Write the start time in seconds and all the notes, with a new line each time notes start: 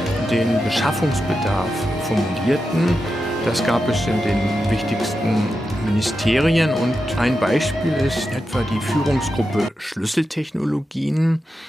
Already playing: C4
0.02 C1 C2 A#4, crash
0.06 C2 G2 C3 G3 D#5, kick
0.11 C5
0.24 C1, open hi-hat
0.41 C1 C2 G2 C3, open hi-hat
0.58 C1 C2 G2 C3 F5, open hi-hat
0.64 C#5
0.76 C1 C2 G2 C3 D#5 G5, snare, open hi-hat
0.94 C1, open hi-hat
1.10 C1 C2 G2 C3, kick, open hi-hat
1.28 C1 C2 G2 C3 G#5, open hi-hat
1.32 F5
1.46 D#1 D#2 A#2 D#3 A#3 F4 G5, kick, open hi-hat
1.50 D#5
1.64 D#1, snare, open hi-hat
1.81 D#1 D#2 A#2 D#3, kick, open hi-hat
1.99 D#1 D#2 A#2 D#3, open hi-hat
2.17 D#1 D#2 A#2 D#3, snare, open hi-hat
2.34 D#1, open hi-hat
2.52 D#1 D#2 A#2 D#3, open hi-hat
2.69 E1 D#2 A#2 D#3, open hi-hat
2.86 F1 F2 C3 F3 C4 F4 A#4 G5, kick, open hi-hat
3.05 F1 G#4 C5, open hi-hat
3.22 F1 F2 C3 F3, open hi-hat
3.39 F1 F2 C3 F3 A#4 C#5, open hi-hat
3.56 F1 F2 C3 F3 C5 D#5, snare, open hi-hat
3.77 F1, open hi-hat
3.92 F1 F2 C3 F3 C5 F5, kick, open hi-hat
4.10 F1 F2 C3 F3 C#5 F5, open hi-hat
4.27 C#1 C#2 G#2 C#3 G#3 D#4, kick, open hi-hat
4.47 C#1, snare, open hi-hat
4.63 C#1 C#2 G#2 C#3, kick, open hi-hat
4.81 C#1 C#2 G#2 C#3, open hi-hat
4.99 C#1 C#2 G#2 C#3, snare, open hi-hat
5.18 C#1, open hi-hat
5.34 C#1 C#2 G#2 C#3, snare
5.50 B1 C#2 G#2 C#3, floor tom
5.70 C1 C2 G2 C3, kick, open hi-hat
5.88 C1 C2 G2 A#4, open hi-hat
5.97 snare
6.04 G1 G2 D3 G3 C5, snare, open hi-hat
6.21 C1 C2 G2 C3 D#5, kick, open hi-hat
6.39 C1 C2 G2, kick, open hi-hat
6.57 C1 C2 G2, open hi-hat
6.75 D#1 D#2 A#2 D#3 D#5, snare, open hi-hat
6.92 C1 C2 G2 C3 D#5, kick, open hi-hat
7.11 D#1 D#2 A#2 D#3 C5, kick, open hi-hat
7.29 D#5, open hi-hat
7.47 snare, open hi-hat
7.64 C1 C2 G2 C3, kick, open hi-hat
7.82 open hi-hat
7.99 A#1 A#2 F3 A#3, kick, open hi-hat
8.16 C1 C2 G2, snare, open hi-hat
8.26 snare
8.35 open hi-hat
8.52 C1 C2 G2 C3 C6, kick, open hi-hat
8.70 C1 C2 G2, open hi-hat
8.77 C6, snare
8.86 G1 G2, snare, open hi-hat
8.90 D3 G3 A#5
9.04 C1 C2 G2 G5, kick, open hi-hat
9.08 C3
9.15 A#5
9.24 C1 C2 G2, kick, open hi-hat
9.28 G5
9.40 C1 C2 G2 F#5, open hi-hat
9.51 F5
9.58 D#1 D#2 A#2 D#3, snare, open hi-hat
9.63 D#5